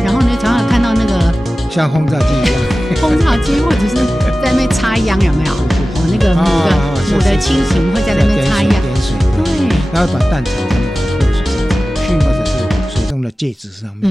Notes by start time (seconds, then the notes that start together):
Already playing: F3 A#3 C#4 A#4
0.08 A#1, closed hi-hat, tambourine
0.20 A#1 C#4 G#4, kick, closed hi-hat, tambourine
0.33 closed hi-hat, tambourine
0.46 A#1, closed hi-hat
0.58 A#2, closed hi-hat, tambourine
0.70 A#1, kick, snare, closed hi-hat, tambourine
0.83 closed hi-hat, tambourine
0.96 A#1, closed hi-hat
1.08 A#1, closed hi-hat, tambourine
1.20 A#1, kick, closed hi-hat, tambourine
1.33 A#1, closed hi-hat, tambourine
1.46 A#2, closed hi-hat
1.58 A#1, closed hi-hat, tambourine
1.96 high tom
2.08 mid tom
2.21 B1 D#3 F#3 B3 F#4 D#5, kick, closed hi-hat, crash, tambourine
2.33 closed hi-hat
2.46 B1 B4, open hi-hat, tambourine
2.58 F#1, closed hi-hat, tambourine
2.71 B1, kick, snare, closed hi-hat, tambourine
2.83 closed hi-hat
2.96 B1 A#4, open hi-hat, tambourine
3.08 B1, closed hi-hat, tambourine
3.21 F#1 G#4, kick, closed hi-hat, tambourine
3.33 B1, closed hi-hat
3.46 F#1 A#4, open hi-hat, tambourine
3.58 B1, closed hi-hat, tambourine
3.71 B1 B4, kick, snare, closed hi-hat, tambourine
3.96 B1 D#5, open hi-hat, tambourine
4.08 B1, closed hi-hat, tambourine
4.20 B1 F4, kick, closed hi-hat, tambourine
4.33 closed hi-hat
4.46 B1, open hi-hat, tambourine
4.58 F#1, closed hi-hat, tambourine
4.71 B1, kick, snare, closed hi-hat, tambourine
4.83 closed hi-hat
4.95 B1, kick, open hi-hat, tambourine
5.08 B1, closed hi-hat, tambourine
5.21 F#1, kick, closed hi-hat, tambourine
5.33 B1, closed hi-hat
5.45 F#1, open hi-hat, tambourine
5.58 B1, closed hi-hat, tambourine
5.70 B1, kick, snare, closed hi-hat, tambourine
5.95 B1, open hi-hat, tambourine
6.08 B1, closed hi-hat, tambourine
6.21 F#1 C#4 A#4 C#5, kick, closed hi-hat, tambourine
6.33 closed hi-hat
6.46 F#1 A#4, open hi-hat, tambourine
6.58 F#2, closed hi-hat, tambourine
6.71 F#1, kick, snare, closed hi-hat, tambourine
6.83 closed hi-hat
6.95 F#1 G#4, open hi-hat, tambourine
7.08 F#1, closed hi-hat, tambourine
7.20 F#2 F#4, kick, closed hi-hat, tambourine
7.33 F#1, closed hi-hat
7.46 C#2 G#4, open hi-hat, tambourine
7.58 F#1, closed hi-hat, tambourine
7.70 F#1 A#4, kick, snare, closed hi-hat, tambourine
7.95 F#1 C#5, open hi-hat, tambourine
8.08 F#1, closed hi-hat, tambourine
8.20 F#1 G#4, kick, closed hi-hat, tambourine
8.33 closed hi-hat
8.45 F#1, open hi-hat, tambourine
8.58 F#2, closed hi-hat, tambourine
8.70 F#1, kick, snare, closed hi-hat, tambourine
8.83 closed hi-hat
8.95 F#1, kick, open hi-hat, tambourine
9.08 F#1, closed hi-hat, tambourine
9.20 F#2, kick, closed hi-hat, tambourine
9.33 F#2, closed hi-hat
9.45 F#1, open hi-hat, tambourine
9.58 F#2, closed hi-hat, tambourine
9.70 F#1, kick, snare, closed hi-hat, tambourine
9.83 closed hi-hat
9.96 F#1, open hi-hat, tambourine
10.08 F#2, closed hi-hat, tambourine
10.20 F#1 D#4 D#5 A#5, kick, closed hi-hat, tambourine
10.33 closed hi-hat
10.45 F#1 B4, open hi-hat, tambourine
10.58 F#2, closed hi-hat, tambourine
10.70 F#1, kick, snare, closed hi-hat, tambourine
10.83 closed hi-hat
10.96 F#1 A#4, open hi-hat, tambourine
11.08 F#1, closed hi-hat, tambourine
11.20 F#2 G#4, kick, closed hi-hat, tambourine
11.33 F#1, closed hi-hat
11.46 C#2 A#4, open hi-hat, tambourine
11.58 F#1, closed hi-hat, tambourine
11.70 F#1 B4, kick, snare, closed hi-hat, tambourine
11.96 F#1 D#5, open hi-hat, tambourine
12.08 F#1, closed hi-hat, tambourine
12.20 F#1 G#4, kick, closed hi-hat, tambourine
12.33 closed hi-hat
12.46 F#1, open hi-hat, tambourine
12.58 F#2, closed hi-hat, tambourine
12.70 F#1, kick, snare, closed hi-hat, tambourine
12.83 closed hi-hat
12.95 F#1, kick, open hi-hat, tambourine